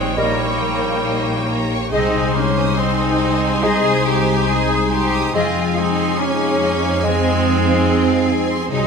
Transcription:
Already playing: A#1 A#2 G3 G#3 A#3 C4 D#4 C#5 G5
0.17 A#2 G3 A#3 D#4 A#4 D#5 A#5
0.39 C#6
0.61 G3 A#5
0.84 G5
1.05 A#3 D#5
1.28 G5
1.49 G3 A#5
1.71 C#6
1.92 C2 C3 G#3 C4 D#4 G#4 C5 D#5 G#5
2.14 G#5
2.34 G#3 A#3 C#4 C6
2.57 D#6
2.78 G#3 C4 D#4 C6
3.00 G#5
3.21 G#3 D#5
3.42 G#5
3.62 C3 G#3 D#4 G#4 D#5 C6
3.84 D#6
4.05 C4 D#4 G4 C6
4.26 G#5
4.48 G#3 D#4 G#4 D#5
4.70 G#5
4.91 C4 D#4 G4 C6
5.14 D#6
5.34 F2 F3 G#3 C4 D#4 F4 G#4 D#5 G#5
5.57 F5
5.77 G#3 C4 D#4 G#5
5.99 C6
6.19 A#3 C#4 D#4 G#5
6.42 F5
6.61 G#3 D#5
6.84 F5
7.03 F3 G#3 C4 D#4 G#4 D#5 G#5
7.24 C6
7.45 D#4 G#5
7.66 F5
7.87 G#3 D#5
8.08 F5
8.29 D#4 G#5
8.50 C6
8.71 C2 C3 F#3 G#3 C4 D#4 F#4 G#4 C5 D#5 G#5

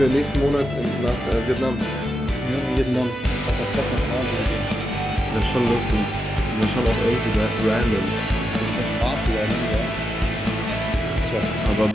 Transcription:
Already playing: C5
0.09 G1 G2 D3 G3 D5, closed hi-hat
0.33 G1 G2 D3, kick, closed hi-hat
0.52 D5
0.57 D2 G2 D3 E5, closed hi-hat
0.82 G2 D3, snare, closed hi-hat
1.07 C2 G2 D3 G3 D5, kick, closed hi-hat
1.31 D2 D3 A3 D4 D5, kick, closed hi-hat
1.55 C2 D3 A3 C5, closed hi-hat
1.79 D2 D3 A3 D4 B4, snare, closed hi-hat
2.03 D2 D3 A3 A4, closed hi-hat
2.27 B1 B2 F#3 B3 D5, kick, closed hi-hat
2.51 B1 B2 F#3 B3, closed hi-hat
2.77 kick, crash
2.93 A3 A4
3.01 B3 B4
3.24 G1 G2 D3 G3, kick, crash
3.47 G2 D3 G3, kick, crash
3.71 G1 G2 D3 G3, snare, crash
3.96 D2 G2 D3 G3, kick, crash
4.20 G1 G2 D3 G3 B3 B4, crash
4.33 D4 D5
4.44 G1 G2 D3 G3, kick, crash
4.68 G1 G2 D3 G3 D4 D5, snare, crash
4.80 F#4 F#5
4.92 G1 G2 D3 G3, crash
5.16 G1 G2 D3 G3 G4 G5, kick, crash
5.29 A4 A5
5.40 G2 D3 G3, kick, crash
5.64 G1 G2 D3 G3 G4 G5, snare, crash
5.89 G2 D3 G3, kick, crash
6.13 G1 G2 D3 G3, crash
6.36 G2 D3 G3, kick, crash
6.60 G1 G2 D3 G3, snare, crash
6.83 A1 A2 E3 A3 A4, kick, crash
7.09 A1 A2 E3 A3, crash
7.32 A2 E3 A3, kick, crash
7.57 A1 A2 E3 A3, snare, crash
7.81 E1 A2 E3 A3, kick, crash
8.04 A1 A2 E3 A3 A4, crash
8.17 C#4 C#5
8.29 A1 A2 E3 A3, kick, crash
8.52 A1 A2 E3 A3 C#4 C#5, snare, crash
8.66 D4 D5
8.78 A1 A2 E3 A3, crash
9.01 A1 A2 E3 A3 E4 E5, kick, crash
9.14 F#4 F#5
9.25 A2 E3 A3, kick, crash
9.49 A1 A2 E3 A3 E4 E5, snare, crash
9.74 A2 E3 A3, kick, crash
9.97 A1 A2 E3 A3, crash
10.21 A2 E3 A3, kick, crash
10.45 A1 A2 E3 A3, snare, crash
10.69 A1 A2 E3 A3 E4 E5, crash
10.93 E1 E2 B2 E3, kick, crash
11.17 E2 B2 E3, kick, crash
11.41 E1 E2 B2 E3, snare, crash
11.64 B1 E2 B2 E3, kick, crash
11.88 E2 E4 E5

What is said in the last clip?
wir nächsten Monat in, nach äh, Vietnam. nach Vietnam. Erstmal fett nach Asien gehen. Wäre schon lustig. Und wäre schon auch irgendwie ra random. Das wäre schon arg random, ja. Das wäre einfach, Aber